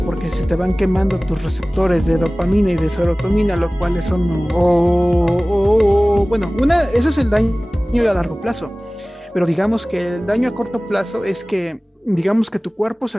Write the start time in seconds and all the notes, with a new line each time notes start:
Already playing: F#1 G#3 B3 C#4 E4 F#4 G#4 E5 B5
0.06 shaker
0.17 low bongo, shaker
0.32 F#1, cross-stick, shaker
0.43 kick, high bongo, shaker
0.59 shaker
0.69 G#1, shaker
0.84 high bongo, shaker
0.94 kick, low conga, shaker
1.10 cross-stick, mid tom, shaker
1.21 F#1, cross-stick, low conga, shaker
1.37 low bongo, shaker
1.47 kick, high bongo, shaker
1.62 F#1, cross-stick, shaker
1.73 G#1, open hi-hat, shaker
1.88 high bongo, shaker
1.97 F#1 G#3 A#3 C#4, kick, low conga, shaker
2.02 B3 E4 G#4
2.15 shaker
2.26 cross-stick, low bongo, shaker
2.41 F#1, cross-stick, shaker
2.52 kick, high bongo, shaker
2.68 shaker
2.78 B1, cross-stick, shaker
2.93 high bongo, shaker
3.03 kick, low conga, shaker
3.19 cross-stick, mid tom, shaker
3.30 G#1, low conga, shaker
3.45 low bongo, shaker
3.56 G#5, kick, high bongo, shaker
3.71 F#1, shaker
3.82 F#1 E5, open hi-hat, shaker
3.97 high bongo, shaker
4.06 B1 A3 B3 C#4 A4 C#6, kick, low conga, shaker
4.10 E4 F#4
4.24 shaker
4.34 low bongo, shaker
4.50 B1, cross-stick, shaker
4.61 kick, high bongo, shaker
4.76 shaker
4.87 C#2, shaker
5.01 high bongo, shaker
5.12 kick, low conga, shaker
5.28 cross-stick, mid tom, shaker
5.39 B1, cross-stick, low conga, shaker
5.54 low bongo, shaker
5.65 kick, high bongo, shaker
5.80 B1, cross-stick, shaker
5.91 C#2, open hi-hat, shaker
6.05 high bongo, shaker
6.14 G#1 G#3 A#3 C#4 A#4 F#5, kick, low conga, shaker
6.19 D#4 F#4
6.32 shaker
6.43 cross-stick, low bongo, shaker
6.58 G#1, cross-stick, shaker
6.69 kick, high bongo, shaker
6.85 shaker
6.95 D#2, cross-stick, shaker
7.10 shaker
7.21 kick, low conga, shaker
7.36 A#1, cross-stick, mid tom, shaker
7.47 G#1, low conga, shaker
7.63 low bongo, shaker
7.73 G#1 D#4 C5, kick, high bongo, shaker
7.88 F#1, shaker
7.99 F4 C#5 D#5, open hi-hat, shaker
8.14 G#1 F#4 D#5, high bongo, shaker
8.23 F#3 G#3 B3 C#4 G#4 E5 B5, shaker
8.27 E4 F#4 C#5
8.41 shaker
8.52 shaker
8.67 C#5, shaker
8.78 shaker
8.93 shaker
9.04 D#5, shaker
9.19 shaker
9.29 C#5, shaker
9.46 shaker
9.52 D#5
9.56 C#5, shaker
9.71 shaker
9.82 shaker
9.97 shaker
10.08 G#4, shaker
10.23 shaker
10.32 G#3 B3 C#4, shaker
10.36 E4 G#4 B4
10.50 shaker
10.61 shaker
10.76 shaker
10.87 shaker
11.02 shaker
11.13 shaker
11.27 shaker
11.38 shaker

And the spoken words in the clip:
Porque se te van quemando tus receptores de dopamina y de serotonina, lo cual son, o, bueno, eso es el daño a largo plazo, pero digamos que el daño a corto plazo es que, digamos que tu cuerpo se